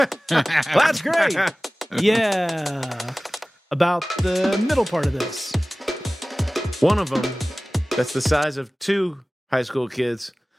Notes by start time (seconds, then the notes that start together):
0.12 kick, closed hi-hat
0.29 closed hi-hat, cabasa
0.46 kick, closed hi-hat
0.63 closed hi-hat, cabasa
0.80 kick, closed hi-hat
0.88 cabasa
0.97 closed hi-hat, cabasa
1.13 kick, closed hi-hat
1.22 cabasa
1.30 closed hi-hat, cabasa
1.47 kick, closed hi-hat
1.64 kick, closed hi-hat, cabasa
1.81 kick, closed hi-hat
1.98 kick, closed hi-hat, cabasa
2.15 kick, closed hi-hat
2.24 cabasa
2.32 kick, closed hi-hat, cabasa
2.49 kick, closed hi-hat
2.58 cabasa
2.66 kick, closed hi-hat, cabasa
2.83 kick, closed hi-hat
2.91 kick, cabasa
3.00 kick, closed hi-hat, cabasa
3.08 kick
3.17 kick, closed hi-hat
3.25 kick, cabasa
3.34 kick, closed hi-hat, cabasa
3.42 kick
4.02 snare
4.10 snare
4.18 kick, closed hi-hat, crash, ride
4.27 closed hi-hat, cabasa
4.35 closed hi-hat, ride, cabasa
4.44 snare
4.52 snare, closed hi-hat, ride
4.61 snare, closed hi-hat
4.69 kick, open hi-hat, ride, cabasa
4.78 snare
4.86 closed hi-hat, ride
4.94 ride
5.03 kick, closed hi-hat, ride, cabasa
5.20 snare, closed hi-hat, open hi-hat
5.29 cabasa
5.36 open hi-hat, ride, cabasa
5.46 closed hi-hat
5.54 kick, closed hi-hat, ride
5.63 closed hi-hat, cabasa
5.71 closed hi-hat, ride, cabasa
5.80 snare
5.88 snare, closed hi-hat, ride
5.96 closed hi-hat
6.05 kick, snare, open hi-hat, ride, cabasa
6.22 snare, closed hi-hat, ride
6.30 snare, ride
6.39 kick, snare, closed hi-hat, ride, cabasa
6.47 snare, ride
6.55 snare, closed hi-hat, ride
6.64 kick, cabasa
6.73 open hi-hat, ride, cabasa
6.81 closed hi-hat
6.90 kick, closed hi-hat, ride
6.98 closed hi-hat, cabasa
7.07 closed hi-hat, ride, cabasa
7.15 snare
7.23 snare, closed hi-hat, ride
7.32 snare, closed hi-hat
7.41 kick, open hi-hat, ride, cabasa
7.49 snare
7.58 closed hi-hat, ride
7.66 ride
7.74 kick, closed hi-hat, ride, cabasa
7.91 snare, closed hi-hat, open hi-hat
8.00 cabasa
8.08 open hi-hat, ride, cabasa
8.17 closed hi-hat
8.25 kick, closed hi-hat, ride
8.34 closed hi-hat, cabasa